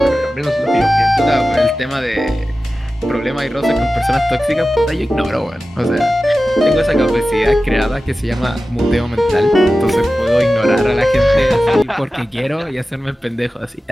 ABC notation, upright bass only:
X:1
M:4/4
L:1/8
Q:"Swing" 1/4=162
K:Bb
V:1 name="Upright bass" clef=bass
D,,3 z A,,,4 | D,,3 E,, A,,,4 | G,,,4 B,,,4 | C,,4 F,,4 |
B,,,3 z F,,,4 | F,,,2- (3F,,, C,, F,, B,,,4 | [K:Eb] E,,2 G,, z F,,2 E,,2 | B,,,2 A,,,2 G,,,2 B,,,2 |]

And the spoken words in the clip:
pero al menos es lo que yo pienso. Puta, por el tema de problemas y roces con personas tóxicas, puta, yo ignoro, weón. O sea, tengo esa capacidad creada que se llama muteo mental. Entonces puedo ignorar a la gente así porque quiero y hacerme el pendejo así.